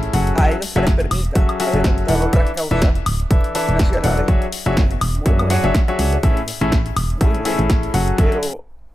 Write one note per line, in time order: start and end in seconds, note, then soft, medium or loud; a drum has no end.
0.00 0.11 A2 medium
0.00 0.11 C#4 medium
0.00 0.11 E4 medium
0.00 0.11 G#4 medium
0.00 0.11 A4 medium
0.00 0.11 E5 medium
0.00 closed hi-hat soft
0.13 0.32 F#1 loud
0.13 0.35 F#3 medium
0.13 0.35 C#4 medium
0.13 0.35 F#4 medium
0.13 0.35 G#4 medium
0.13 0.35 A4 medium
0.13 0.35 F#5 medium
0.13 open hi-hat medium
0.27 closed hi-hat soft
0.38 0.48 F#1 loud
0.38 0.54 F#3 medium
0.38 0.54 C#4 medium
0.38 0.54 F#4 medium
0.38 0.54 G#4 medium
0.38 0.54 A4 medium
0.38 0.54 E5 loud
0.38 kick loud
0.38 closed hi-hat medium
0.51 closed hi-hat soft
0.62 open hi-hat loud
0.76 1.06 F#1 loud
0.76 0.90 F#3 medium
0.76 0.90 C#4 medium
0.76 0.90 F#4 medium
0.76 0.90 G#4 medium
0.76 0.90 A4 medium
0.76 0.90 E5 loud
0.76 closed hi-hat soft
0.87 kick loud
0.87 snare loud
0.87 closed hi-hat medium
1.00 closed hi-hat soft
1.11 1.29 E1 medium
1.11 open hi-hat medium
1.11 high woodblock medium
1.25 closed hi-hat soft
1.35 1.45 F#1 medium
1.35 1.57 F#3 medium
1.35 1.57 C#4 medium
1.35 1.57 F#4 medium
1.35 1.57 G#4 medium
1.35 1.57 A4 medium
1.35 1.57 E5 medium
1.35 kick loud
1.35 closed hi-hat medium
1.49 closed hi-hat soft
1.49 high woodblock medium
1.60 2.06 F#3 medium
1.60 2.06 C#4 medium
1.60 2.06 F#4 medium
1.60 2.06 G#4 medium
1.60 2.06 A4 medium
1.60 2.06 E5 loud
1.60 open hi-hat loud
1.73 2.04 F#1 medium
1.73 closed hi-hat soft
1.84 kick loud
1.84 snare loud
1.84 closed hi-hat medium
1.98 closed hi-hat soft
2.08 2.27 E1 loud
2.08 2.30 E3 medium
2.08 2.30 D4 medium
2.08 2.30 E4 medium
2.08 2.30 A4 medium
2.08 2.30 B4 medium
2.08 2.30 F#5 medium
2.08 open hi-hat medium
2.22 closed hi-hat soft
2.33 2.43 E1 loud
2.33 2.49 E3 medium
2.33 2.49 D4 medium
2.33 2.49 E4 medium
2.33 2.49 A4 medium
2.33 2.49 B4 medium
2.33 2.49 E5 loud
2.33 kick loud
2.33 closed hi-hat medium
2.47 closed hi-hat soft
2.57 open hi-hat loud
2.71 3.01 E1 loud
2.71 2.85 E3 loud
2.71 2.85 D4 medium
2.71 2.85 E4 medium
2.71 2.85 A4 medium
2.71 2.85 B4 medium
2.71 2.85 E5 loud
2.71 closed hi-hat soft
2.82 kick loud
2.82 snare loud
2.82 closed hi-hat medium
2.95 closed hi-hat soft
3.06 3.24 D1 medium
3.06 open hi-hat medium
3.06 high woodblock medium
3.20 closed hi-hat soft
3.31 3.40 E1 medium
3.31 3.52 E3 medium
3.31 3.52 D4 medium
3.31 3.52 E4 medium
3.31 3.52 A4 medium
3.31 3.52 B4 medium
3.31 3.52 E5 medium
3.31 kick loud
3.31 closed hi-hat medium
3.44 closed hi-hat soft
3.55 4.01 E3 medium
3.55 4.01 D4 medium
3.55 4.01 E4 medium
3.55 4.01 A4 medium
3.55 4.01 B4 medium
3.55 4.01 E5 loud
3.55 open hi-hat loud
3.68 3.99 E1 medium
3.68 closed hi-hat soft
3.79 kick loud
3.79 snare loud
3.79 closed hi-hat medium
3.93 closed hi-hat soft
4.04 4.22 E1 loud
4.04 4.26 F#3 medium
4.04 4.26 D4 medium
4.04 4.26 E4 medium
4.04 4.26 A4 medium
4.04 4.26 B4 medium
4.04 4.26 F#5 medium
4.04 open hi-hat medium
4.17 closed hi-hat soft
4.28 4.38 F#1 loud
4.28 4.44 F#3 medium
4.28 4.44 D4 medium
4.28 4.44 F#4 medium
4.28 4.44 G#4 medium
4.28 4.44 C#5 medium
4.28 4.44 E5 loud
4.28 kick loud
4.28 closed hi-hat medium
4.42 closed hi-hat soft
4.52 open hi-hat loud
4.66 4.96 F#1 loud
4.66 4.80 F#3 medium
4.66 4.80 D4 medium
4.66 4.80 F#4 medium
4.66 4.80 G#4 medium
4.66 4.80 C#5 medium
4.66 4.80 E5 loud
4.66 closed hi-hat soft
4.77 kick loud
4.77 snare loud
4.77 closed hi-hat medium
4.91 closed hi-hat soft
5.01 5.19 E1 medium
5.01 open hi-hat medium
5.01 high woodblock medium
5.15 closed hi-hat soft
5.26 5.57 F#2 loud
5.26 5.48 F#3 medium
5.26 5.48 D4 medium
5.26 5.48 F#4 medium
5.26 5.47 G#4 medium
5.26 5.47 C#5 medium
5.26 5.47 E5 medium
5.26 kick loud
5.26 closed hi-hat medium
5.39 closed hi-hat soft
5.39 high woodblock medium
5.50 5.62 F#3 medium
5.50 5.62 D4 medium
5.50 5.62 F#4 medium
5.50 5.62 G#4 medium
5.50 5.62 C#5 medium
5.50 5.62 F#5 loud
5.50 open hi-hat loud
5.64 5.71 F#1 medium
5.64 5.78 F#3 medium
5.64 5.78 D4 medium
5.64 5.78 F#4 medium
5.64 5.78 G#4 medium
5.64 5.78 C#5 medium
5.64 5.78 E5 loud
5.64 closed hi-hat soft
5.74 kick loud
5.74 snare loud
5.74 closed hi-hat medium
5.88 5.97 F#3 medium
5.88 5.97 D4 medium
5.88 5.97 F#4 medium
5.88 5.97 G#4 medium
5.88 5.97 C#5 medium
5.88 5.97 E5 loud
5.88 closed hi-hat soft
5.99 6.17 C#2 medium
5.99 6.15 D4 medium
5.99 6.15 F#4 medium
5.99 6.15 G#4 medium
5.99 6.15 C#5 medium
5.99 6.15 E5 medium
5.99 open hi-hat medium
6.13 closed hi-hat soft
6.23 6.33 A1 loud
6.23 6.39 A2 medium
6.23 6.39 C#4 medium
6.23 6.39 E4 medium
6.23 6.39 G#4 medium
6.23 6.39 A4 medium
6.23 6.39 E5 loud
6.23 kick loud
6.23 closed hi-hat medium
6.37 closed hi-hat soft
6.48 open hi-hat loud
6.61 6.91 A1 loud
6.61 6.75 A2 loud
6.61 6.75 C#4 medium
6.61 6.75 E4 medium
6.61 6.75 G#4 medium
6.61 6.75 A4 medium
6.61 6.75 E5 loud
6.61 closed hi-hat soft
6.72 kick loud
6.72 snare loud
6.72 closed hi-hat medium
6.86 closed hi-hat soft
6.96 7.15 E1 medium
6.96 open hi-hat medium
6.96 high woodblock medium
7.10 closed hi-hat soft
7.21 7.31 A1 medium
7.21 7.43 A2 medium
7.21 7.43 C#4 medium
7.21 7.43 E4 medium
7.21 7.43 G#4 medium
7.21 7.43 A4 medium
7.21 7.43 E5 medium
7.21 kick loud
7.21 closed hi-hat medium
7.35 closed hi-hat soft
7.45 7.91 A2 medium
7.45 7.91 C#4 medium
7.45 7.91 E4 medium
7.45 7.91 G#4 medium
7.45 7.91 A4 medium
7.45 7.91 E5 medium
7.45 open hi-hat loud
7.59 7.89 A1 medium
7.59 closed hi-hat soft
7.70 kick loud
7.70 snare loud
7.70 closed hi-hat medium
7.83 closed hi-hat soft
7.94 8.12 F#1 medium
7.94 8.16 F#3 medium
7.94 8.16 C#4 medium
7.94 8.16 F#4 medium
7.94 8.16 G#4 medium
7.94 8.16 A4 medium
7.94 8.16 F#5 medium
7.94 open hi-hat medium
8.08 closed hi-hat soft
8.18 8.28 F#1 loud
8.18 8.35 F#3 medium
8.18 8.34 C#4 medium
8.18 8.35 F#4 medium
8.18 8.35 G#4 medium
8.18 8.35 A4 medium
8.18 8.34 E5 loud
8.18 kick loud
8.18 closed hi-hat medium
8.32 closed hi-hat soft
8.43 open hi-hat loud